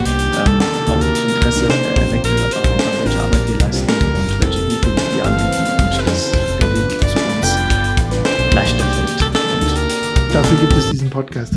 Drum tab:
CC |----------------|----------------|----------------|--------------x-|
HH |xxxx-xxxxxxx-xox|xxxx-xoxxxxx-xox|xxxx-xxxxxxx-xox|xxxx-xxxxxxx-x-x|
SD |----oo-----oo---|----oo-----oo---|----oo-----oo---|----oo-----oo---|
BD |---o------o---o-|---o----o-o--o--|o--o------o---o-|o--o----o-o---o-|

CC |----------------|
HH |xxxx-xxxxxxx-xox|
SD |----oo-----oo---|
BD |---o------o---o-|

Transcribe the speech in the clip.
ähm, auch Interesse erwecke, äh, welche Arbeit wir leisten und welche Hilfe wir anbieten und dass der Weg zu uns leichter fällt. Und Dafür gibt es diesen Podcast.